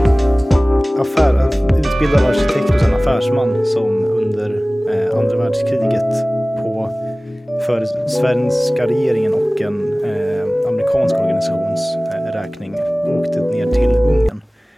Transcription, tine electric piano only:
Already playing: C4 D4 E4 G4 F5
0.06 E5
0.19 D5
0.51 C4 D4 E4
0.55 G4
1.19 C5
1.40 E5
1.51 D5
1.73 C5
2.15 G#3 B3 D4
2.20 G4
2.27 G#4
3.11 A2 B3
3.15 C4 F#4
3.20 C#4 G#5
5.12 A2 B3 C4 F#4
5.17 G#4
5.21 C#4
5.75 B2 A3
5.80 D4 E4
5.85 G#4
8.06 D3 B3
8.11 C#4 F#4
8.15 G#5
11.03 E3 B3
11.08 D4 F#4
11.12 A4
13.03 E3 B3 D4 F#4
13.08 G#4
13.67 B3 C#4
13.73 F#4 G#5

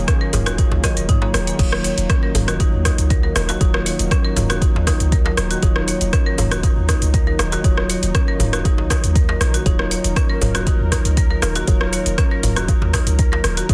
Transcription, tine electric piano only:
Already playing: F#3 F4 C#5
0.33 F#3 F4 C#5
0.84 F#3 F4 C#5
1.09 F#3 F4 C#5
1.22 F#3 F4 C#5
1.59 F#3 F4 C#5
2.35 F#3 F4 C#5
3.61 F#3 F4 C#5
4.37 F#3 F4 C#5
5.63 F#3 F4 C#5
6.38 F#3 F4 C#5
7.64 F#3 F4 C#5
8.40 F#3 F4 C#5
9.66 F#3 F4 C#5
10.42 F#3 F4 C#5
11.68 F#3 F4 C#5
12.43 F#3 F4 C#5
13.69 F#3 F4 C#5

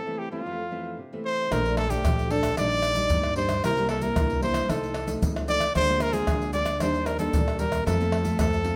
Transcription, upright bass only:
1.52 A#1
2.05 A#1
2.58 A#1
3.11 G2
3.64 C2
4.17 C2
4.69 C2
5.22 C#2
5.75 D2
6.28 D2
6.81 D#2
7.34 D#2
7.87 F2
8.40 F2

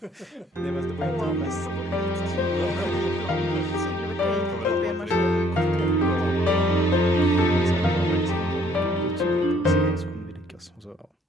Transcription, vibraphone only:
0.56 G4
1.01 F4
1.24 D#4
1.69 G4
2.37 F4
2.83 G4
3.28 F4
3.51 D#4
3.97 G4
4.65 F4
5.10 G4
5.56 F4
5.79 D#4
6.01 C4
6.24 G4
6.69 D#4
6.92 F4
7.15 D4
7.38 G4
7.83 F4
8.06 D#4
8.28 C4
8.51 G4
8.97 D#4
9.19 F4
9.42 D4
9.65 D#4

